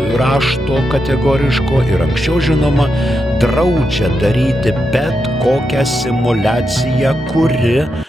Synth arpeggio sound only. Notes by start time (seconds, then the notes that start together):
0.10 A2
0.26 B2
0.43 B2
0.60 F#2
0.76 B2
0.93 B2
1.10 A2
1.26 B2
1.43 B2
1.60 F#2
1.76 B2
1.93 B2
2.10 A2
2.26 B2
2.43 B2
2.60 F#2
2.76 B2
2.93 B2
3.10 A2
3.26 B2
3.43 B2
3.60 F#2
3.76 B2
3.93 B2
4.10 A2
4.26 B2
4.43 B2
4.59 F#2
4.76 B2
4.93 B2
5.10 A2
5.26 B2
5.43 B2
5.60 F#2
5.76 B2
5.93 B2
6.10 A2
6.26 B2
6.43 B2
6.60 F#2
6.76 B2
6.93 B2
7.09 D#3
7.26 F#3
7.43 B2
7.60 F#2
7.76 D#2
7.93 D#2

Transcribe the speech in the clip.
rašto kategoriško ir anksčiau žinoma draudžia daryti bet kokią simulaciją, kuri